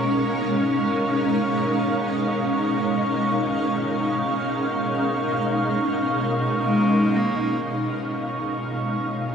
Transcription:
Already playing: B2 G#3 C#4 D#4 A#4 F5 C#6
6.63 G#3
7.15 A#3
7.65 B3 C#6
8.68 C#4
9.19 C#4

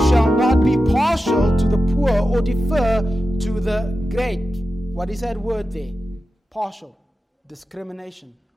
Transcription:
0.00 C#2 G#3 B3 D#4 F#4 G#4
0.24 G#3 B3 D#4 F#4 A#4
0.50 C#2
0.62 B1
0.87 G#2
1.12 F#2
1.26 G#3 B3 D#4 F#4 A#4
1.36 F1 F3 A3 C4
1.40 F4 A4

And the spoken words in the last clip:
shall not be partial to the poor or defer to the great. What is that word there? Partial, discrimination,